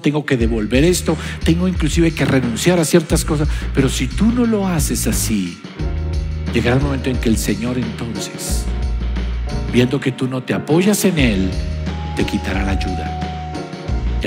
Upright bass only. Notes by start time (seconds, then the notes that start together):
0.41 D#2
1.42 D#2
3.10 A#1
4.12 A#1
4.79 A#1
5.13 G#1
5.80 D#2
6.81 D#2
8.50 A#1
9.51 A#1
11.19 D#2
12.20 D#2
13.89 A#1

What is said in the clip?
tengo que devolver esto, tengo inclusive que renunciar a ciertas cosas. Pero si tú no lo haces así, llegará el momento en que el Señor entonces, viendo que tú no te apoyas en Él, te quitará la ayuda. Y